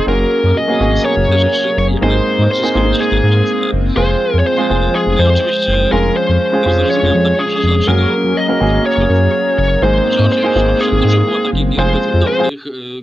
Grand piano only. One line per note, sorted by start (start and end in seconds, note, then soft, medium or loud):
0.06 0.65 A#3 medium
0.06 0.65 C#4 medium
0.06 0.65 F#4 medium
0.06 0.65 G#4 medium
0.68 0.78 A#3 medium
0.68 0.78 C#4 medium
0.68 0.79 F#4 medium
0.68 0.79 G#4 medium
0.80 1.73 A#3 medium
0.80 1.73 C#4 medium
0.80 1.73 F#4 medium
0.80 1.73 G#4 medium
2.01 2.71 G#2 medium
2.01 2.60 A#3 medium
2.01 2.60 C4 medium
2.01 2.60 D#4 medium
2.01 2.60 G#4 medium
2.62 2.73 A#3 medium
2.62 2.74 C4 medium
2.62 2.74 D#4 medium
2.62 2.74 G#4 medium
2.75 3.68 A#3 medium
2.75 3.68 C4 medium
2.75 3.68 D#4 medium
2.75 3.68 G#4 medium
3.96 4.55 G#3 medium
3.96 4.55 C4 medium
3.96 4.55 F4 medium
3.96 4.55 G#4 medium
4.57 4.68 G#3 medium
4.57 4.68 C4 medium
4.57 4.69 F4 medium
4.57 4.69 G#4 medium
4.69 5.63 G#3 medium
4.69 5.63 C4 medium
4.69 5.63 F4 medium
4.69 5.63 G#4 medium
5.91 6.50 G#3 medium
5.91 6.50 C#4 medium
5.91 6.50 F4 medium
5.91 6.50 G#4 medium
6.52 6.63 G#3 medium
6.52 6.64 C#4 medium
6.52 6.65 F4 medium
6.52 6.65 G#4 medium
6.65 7.58 G#3 medium
6.65 7.58 C#4 medium
6.65 7.58 F4 medium
6.65 7.59 G#4 medium
7.87 8.45 A#3 medium
7.87 8.45 C#4 medium
7.87 8.46 F#4 medium
7.87 8.46 G#4 medium
8.48 8.58 A#3 medium
8.48 8.59 C#4 medium
8.48 8.59 F#4 medium
8.48 8.61 A#4 medium
8.59 9.53 A#3 medium
8.59 9.53 C#4 medium
8.59 9.53 F#4 medium
8.59 9.53 G#4 medium
9.82 10.52 G#2 medium
9.82 10.40 A#3 medium
9.82 10.40 C4 medium
9.82 10.41 D#4 medium
9.82 10.41 G#4 medium
10.43 10.54 A#3 medium
10.43 10.54 C4 medium
10.43 10.54 D#4 medium
10.43 10.55 G#4 medium
10.55 11.48 A#3 medium
10.55 11.48 C4 medium
10.55 11.49 D#4 medium
10.55 11.49 G#4 medium
11.77 12.35 G#3 medium
11.77 12.36 C4 medium
11.77 12.36 F4 medium
11.77 12.36 G#4 medium
12.39 12.49 G#3 medium
12.39 12.49 C4 medium
12.39 12.49 F4 medium
12.39 12.49 G#4 medium